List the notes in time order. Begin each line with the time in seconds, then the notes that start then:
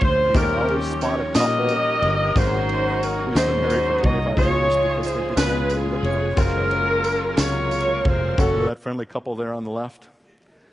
Already playing: C#3 F3 G#3 A#3 C#4 F4 G#4 C6
0.01 D2 C5, kick, ride
0.33 D#2 D#3 F#3 A#3 C#4 D#4 F4 G4 A#4 C5, kick, ride, tambourine
0.40 G3
0.68 ride
1.01 C#5, ride, tambourine
1.34 A#2 G3 C#4 D#4 F4 G4 A#4 D#5, snare, ride, tambourine
1.68 ride, tambourine
2.02 G1, ride
2.35 G#1 G#2 F#3 G#3 A#3 C4 D#4 F#4 G#4 A#4 C5, kick, ride, tambourine
2.42 C#4
2.69 ride
3.03 A#4, ride, tambourine
3.35 D#2 G#3 C#4 D#4 F#4 C5 D#5, snare, ride, tambourine
3.70 ride, tambourine
4.03 C2 D#5, kick, ride
4.36 C#2 C#3 F3 G#3 C#4 D#4 F4 G#4 C#5 C6, kick, ride, tambourine
4.71 ride
5.03 C5, ride, tambourine
5.36 C#2 C#3 G#3 B3 C#4 F4 G#4 A#4 B4, snare, ride, tambourine
5.45 B4
5.69 ride, tambourine
6.03 F1 C#5, ride
6.36 F#1 F#3 G#3 A#3 C#4 F4 G#4 A#4 C5, kick, ride, tambourine
6.71 ride
7.04 ride, tambourine
7.37 C#2 C3 F#3 G#3 F4 A#4 C#5, snare, ride, tambourine
7.71 ride, tambourine
8.05 F1 C5, kick, ride
8.38 F#1 F#3 A3 C#4 F#4 A4, kick, ride, tambourine